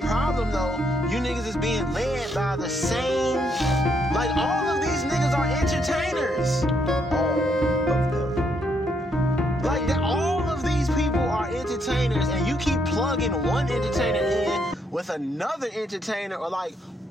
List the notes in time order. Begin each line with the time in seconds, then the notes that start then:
Already playing: F5
0.02 F1 D#4
0.28 F4
0.53 D#4
0.78 C2 D#4
1.03 F4
1.29 F4
1.54 F1 D#4
1.80 F4
2.06 G#4
2.31 C2 G#4
2.58 D#4 A#4
2.83 F2 F4 C5, frame drum
3.09 G4
3.34 F4 G#5
3.60 C2 D#4 G5
3.85 F4, frame drum
4.10 D#4 G#5
4.35 F2 D#4
4.61 G4
4.86 F4 F5, frame drum
5.11 C2 F4
5.37 D#4
5.61 F2 F4 D#5, frame drum
5.88 F4
6.12 G#4 C5
6.37 C2 F4
6.62 D#4, frame drum
6.87 F4 C#5
7.11 F2 D#4 C5
7.37 D#4
7.62 D#4, frame drum
7.87 C2 F4
8.12 G#4
8.37 F2 F4, frame drum
8.62 G4
8.87 F4
9.12 C2 D#4
9.38 F4, frame drum
9.63 D#4
9.87 F2 D#4
10.13 G4
10.38 F4, frame drum
10.63 C2 F4
10.88 D#4
11.14 F2 F4, frame drum
11.39 F4, frame drum
11.64 G#4
11.90 C2 F4
12.15 D#4, frame drum
12.40 F4
12.66 F2 D#4
12.92 D#4, frame drum
13.17 D#4, frame drum
13.43 C2 F4, frame drum
13.70 G#4 C5
13.95 F2 F4 C5 D#5, frame drum
14.20 G4
14.47 F4 C6